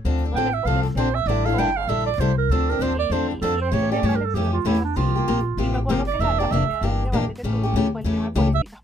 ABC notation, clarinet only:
X:1
M:4/4
L:1/8
Q:"Swing" 1/4=195
K:Dm
V:1 name="Clarinet"
z2 g e f A c e | d f g f e d c B | A B c d c E A c | ^c d (3c B A G F E D |
F6 z d | e d e2 z4 | z6 z e |]